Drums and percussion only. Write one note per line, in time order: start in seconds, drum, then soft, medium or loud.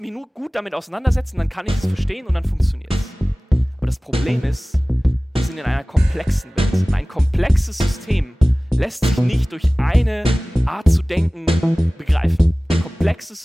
1.07 kick loud
1.68 snare loud
2.29 kick medium
2.60 kick medium
2.90 snare loud
3.52 kick loud
4.13 snare loud
4.74 kick medium
5.05 kick medium
5.35 snare loud
5.97 kick loud
5.97 crash loud
6.27 closed hi-hat medium
6.58 snare loud
6.58 closed hi-hat medium
6.88 closed hi-hat medium
7.19 kick medium
7.19 closed hi-hat medium
7.49 kick loud
7.49 closed hi-hat medium
7.80 snare loud
7.80 closed hi-hat medium
8.10 closed hi-hat medium
8.41 kick loud
8.41 closed hi-hat medium
8.72 closed hi-hat medium
9.03 snare loud
9.03 closed hi-hat medium
9.33 closed hi-hat medium
9.64 kick medium
9.64 closed hi-hat medium
9.94 kick loud
9.94 closed hi-hat medium
10.25 snare loud
10.25 closed hi-hat medium
10.55 closed hi-hat medium
10.86 kick loud
10.86 closed hi-hat medium
11.17 closed hi-hat medium
11.48 snare loud
11.48 closed hi-hat medium
11.78 closed hi-hat medium
12.09 kick medium
12.09 closed hi-hat medium
12.39 kick loud
12.39 closed hi-hat medium
12.70 snare loud
12.70 closed hi-hat medium
13.00 closed hi-hat medium